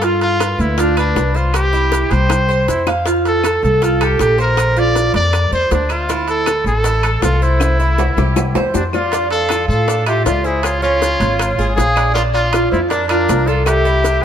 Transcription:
Already playing: upright bass G2
0.02 cuban tres F4, trumpet F4, high bongo, high timbale, maracas
0.21 trumpet F4, high bongo, high timbale, maracas
0.40 cuban tres B4, high bongo, high timbale, claves, maracas
0.59 upright bass D2, trumpet E4, high bongo, maracas
0.78 trumpet D4, cuban tres F4, high bongo, high timbale, maracas
0.97 trumpet D4, cuban tres B4, high timbale, claves, maracas
1.15 upright bass C2, high bongo, low bongo, high timbale, maracas
1.34 trumpet F4, cuban tres C5, high bongo, maracas
1.53 trumpet G4, high bongo, high timbale, claves, maracas
1.73 cuban tres E4, high bongo, maracas
1.92 high bongo, high timbale, maracas
2.11 upright bass C2, cuban tres G4, trumpet C5, high timbale, maracas
2.29 high bongo, high timbale, claves, maracas
2.49 cuban tres C5, maracas
2.68 upright bass F2, trumpet E4, low bongo, high timbale, maracas
2.87 cuban tres F5, low bongo, high timbale, claves, maracas
3.06 cuban tres F4, high bongo, high timbale, maracas
3.25 trumpet A4, high bongo, high timbale, maracas
3.43 cuban tres A4, high bongo, high timbale, claves, maracas
3.63 upright bass C2, trumpet A4, high bongo, maracas
3.82 cuban tres F4, high bongo, high timbale, maracas
4.01 trumpet G4, cuban tres A4, high timbale, claves, maracas
4.19 upright bass A#1, trumpet G4, high bongo, low bongo, high timbale, maracas
4.38 trumpet A#4, cuban tres C5, high bongo, maracas
4.57 high bongo, high timbale, claves, maracas
4.76 cuban tres F4, trumpet D5, high bongo, maracas
4.96 high bongo, high timbale, maracas
5.14 upright bass F2, cuban tres A#4, trumpet D5, high timbale, maracas
5.33 high bongo, high timbale, claves, maracas
5.51 upright bass E2, cuban tres C5, trumpet C5, high bongo, maracas
5.71 upright bass D2, trumpet D4, high bongo, low bongo, high timbale, low timbale, maracas
5.89 trumpet F4, cuban tres E5, high bongo, high timbale, claves, maracas
6.09 cuban tres E4, high bongo, high timbale, maracas
6.28 trumpet A4, high bongo, high timbale, maracas
6.46 cuban tres A4, high bongo, high timbale, claves, maracas
6.64 upright bass A1, trumpet A4, high bongo, maracas
6.84 cuban tres E4, high bongo, high timbale, maracas
7.03 cuban tres A4, high timbale, claves, maracas
7.22 upright bass C2, trumpet F4, high bongo, low bongo, high timbale, low timbale, maracas
7.42 trumpet E4, cuban tres C5, high bongo, maracas
7.60 high bongo, high timbale, claves, maracas
7.80 cuban tres E4, high bongo, maracas
7.98 high bongo, low timbale, maracas
8.17 upright bass C2, cuban tres G4, high bongo, low timbale, maracas
8.36 low bongo, low timbale, claves, maracas
8.55 upright bass E2, cuban tres C5, low bongo, low timbale, maracas
8.74 upright bass F2, trumpet D4, flute G4, low bongo, low timbale, maracas
8.93 trumpet F4, flute D5, cuban tres D5, low bongo, low timbale, claves, maracas
9.12 cuban tres D4, high bongo, high timbale, maracas
9.30 trumpet A4, flute F5, high bongo, high timbale, maracas
9.49 cuban tres F4, high bongo, high timbale, claves, maracas
9.68 upright bass A2, trumpet A4, flute F5, high bongo, maracas
9.88 cuban tres D4, high bongo, high timbale, maracas
10.06 cuban tres F4, trumpet G4, flute E5, high timbale, claves, maracas
10.25 upright bass C#2, trumpet F4, flute D5, high bongo, low bongo, high timbale, maracas
10.44 trumpet E4, cuban tres G#4, flute C5, high bongo, maracas
10.62 trumpet F4, flute C#5, high bongo, high timbale, claves, maracas
10.81 cuban tres C#4, trumpet F4, flute C#5, high bongo, maracas
11.02 high bongo, high timbale, maracas
11.20 upright bass G#1, cuban tres F4, high timbale, maracas
11.39 high bongo, high timbale, claves, maracas
11.58 upright bass G#1, cuban tres G#4, high bongo, maracas
11.75 upright bass A#1, trumpet G#4, flute F5, high bongo, low bongo, high timbale, low timbale, maracas
11.96 cuban tres D5, high bongo, high timbale, claves, maracas
12.13 cuban tres D4, trumpet F4, flute D5, high bongo, high timbale, maracas
12.32 trumpet F4, flute D5, high bongo, high timbale, maracas
12.53 cuban tres F4, high bongo, high timbale, claves, maracas
12.71 upright bass F2, trumpet E4, flute C5, high bongo, maracas
12.89 trumpet D4, cuban tres D4, flute A#4, high bongo, high timbale, maracas
13.08 trumpet D4, cuban tres F4, flute A#4, high timbale, claves, maracas
13.29 upright bass C2, high bongo, low bongo, high timbale, low timbale, maracas
13.46 trumpet F4, cuban tres A4, flute D5, high bongo, maracas
13.66 trumpet G4, flute E5, high bongo, high timbale, claves, maracas
13.85 cuban tres E4, high bongo, maracas
14.04 high bongo, high timbale, maracas

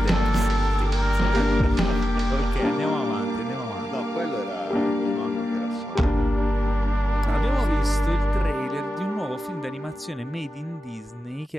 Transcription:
Already playing: sub bass G1, upright piano G3 A#3 D4, string section A#3 G5 D6, muted trumpet A#4
0.08 muted trumpet A4, snare, ride
0.34 snare
0.50 ride
0.92 muted trumpet A#4, ride
1.20 snare
1.34 upright piano G3 A#3, ride
1.39 upright piano D4
1.60 kick
1.77 sub bass F1, muted trumpet G4, snare, ride
2.02 ride
2.19 ride
2.59 upright piano G3 A#3, string section F5
2.65 upright piano D4
4.70 upright piano G3 A#3
4.75 upright piano D4
5.95 sub bass G1, upright piano G3 A#3, kick, clap, floor tom
5.99 string section G3 D4 A#4, muted trumpet D4, upright piano D4

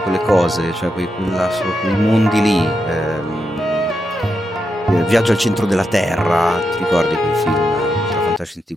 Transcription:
Already playing: tanpura F2 A#2 F3, sarangi G#4
0.22 tanpura A#2
0.29 sarangi A#4, tabla na, tabla ge
0.81 tanpura F3
1.28 sarangi D#5, tabla ke
1.40 tanpura F3
1.61 sarangi C#5, tabla te
1.94 sarangi A#4, tabla tin, tabla ge
1.99 tanpura F2
2.26 sarangi G#4, tabla na
2.58 tanpura A#2, sarangi A#4, tabla na, tabla ge
3.17 tanpura F3
3.57 sarangi D#5, tabla ke
3.74 tanpura F3
3.90 sarangi C#5, tabla te
4.21 sarangi A#4, tabla tin, tabla ge
4.31 tanpura F2
4.53 sarangi G#4, tabla na
4.84 sarangi A#4
4.88 tanpura A#2, tabla tin, tabla ge
5.47 tanpura F3
5.53 tabla te
5.69 tabla te
5.85 tabla ke
6.02 tabla te
6.06 tanpura F3
6.18 sarangi G#4, tabla na, tabla ge
6.50 sarangi A#4, tabla te
6.65 tanpura F2
6.82 sarangi A#4, tabla na
7.15 sarangi G#4
7.20 tanpura A#2
7.46 sarangi G#4, tabla na, tabla ge
7.76 tanpura F3, sarangi A#4, tabla te
7.95 tabla ge
8.10 sarangi G#4, tabla tin, tabla ge
8.33 tanpura F3

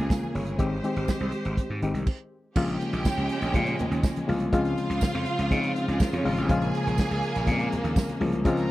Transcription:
Already playing: string section C#3 A#3 G#4, reed electric piano C#3 G#3 A#3 C4 F4
0.10 reed electric piano F4 A#4, kick, snare, tambourine, high conga
0.23 high conga
0.35 slap bass G1, reed electric piano G#4 C#5, open hi-hat
0.46 closed hi-hat
0.58 slap bass G#1, reed electric piano D#3 G#3 C4 G4, string section G#3 G4 C5, kick, closed hi-hat, muted conga
0.83 reed electric piano D#3 G#3 C4 G4, closed hi-hat, muted conga
0.96 slap bass G#1, closed hi-hat
1.08 kick, snare, tambourine, high conga
1.20 slap bass C2, closed hi-hat
1.32 closed hi-hat
1.45 slap bass G#1, closed hi-hat
1.57 kick, closed hi-hat, muted conga
1.70 slap bass G#2
1.82 slap bass G#1, reed electric piano D#3 G#3 C4 G4, closed hi-hat
1.94 slap bass C2, closed hi-hat
2.07 kick, crash
2.56 slap bass A#1, reed electric piano C#3 F3 G#3 A#3 F4, string section G#3 A#3 C#4 G4 G5, kick, crash, muted conga
2.68 closed hi-hat
2.81 closed hi-hat, muted conga
2.93 slap bass A#1, closed hi-hat
3.05 kick, snare, tambourine, high conga
3.17 slap bass C#2, closed hi-hat
3.29 closed hi-hat
3.42 slap bass A#1, closed hi-hat
3.54 slap bass A#2, reed electric piano C#3 F3 G#3 A#3 F4, kick, closed hi-hat, muted conga, low conga
3.66 closed hi-hat
3.79 closed hi-hat, low conga
3.91 slap bass D#2, closed hi-hat
4.03 kick, snare, tambourine, high conga
4.16 closed hi-hat, high conga
4.27 slap bass C2, reed electric piano C#3 F3 G#3 A#3 F4, open hi-hat
4.40 closed hi-hat
4.52 slap bass C#2, string section C#3 C4 F4 F5, reed electric piano C#3 F3 G#3 C4 F4, kick, closed hi-hat, muted conga
4.65 closed hi-hat
4.78 closed hi-hat, muted conga
4.90 slap bass C#2, closed hi-hat
5.01 kick, snare, tambourine, high conga
5.14 slap bass F2, closed hi-hat
5.26 closed hi-hat
5.39 slap bass C#2, closed hi-hat
5.51 reed electric piano C#3 F3 G#3 C4 D#4, slap bass C#3, kick, closed hi-hat, muted conga
5.58 reed electric piano F4
5.63 closed hi-hat
5.76 closed hi-hat
5.88 slap bass C#2, string section G#3 G#4, closed hi-hat
6.00 string section A#3 A#4, kick, snare, tambourine, high conga
6.09 string section C4 C5
6.13 slap bass F2, string section C#4 C#5, closed hi-hat, high conga
6.24 slap bass G#1, reed electric piano C#3 F3 G#3 C4 F4, string section D#4 D#5, open hi-hat
6.32 string section F4 F5
6.37 slap bass A1, string section G4 G5, closed hi-hat
6.48 slap bass A#1, reed electric piano C#3 F3 G#3 A#3 F4, string section G#3 A#3 G#4 G#5, kick, closed hi-hat, muted conga
6.62 closed hi-hat
6.75 closed hi-hat, muted conga
6.87 slap bass A#1, closed hi-hat
6.98 kick, snare, tambourine, high conga
7.11 slap bass C#2, closed hi-hat
7.23 closed hi-hat
7.35 slap bass A#1, closed hi-hat
7.46 slap bass A#2, reed electric piano C#3 F3 G#3 A#3 C4, kick, closed hi-hat, muted conga, low conga
7.59 closed hi-hat
7.72 closed hi-hat, muted conga, low conga
7.84 slap bass D#2, closed hi-hat
7.96 kick, snare, tambourine, high conga
8.09 closed hi-hat, high conga
8.20 slap bass C2, reed electric piano C#3 F3 G#3 A#3 F4, open hi-hat
8.32 closed hi-hat
8.45 slap bass C#2, reed electric piano C#3 F3 G#3 C4 F4, string section C#3 C4 F4 A#4 A#5, kick, closed hi-hat, muted conga
8.57 snare, closed hi-hat

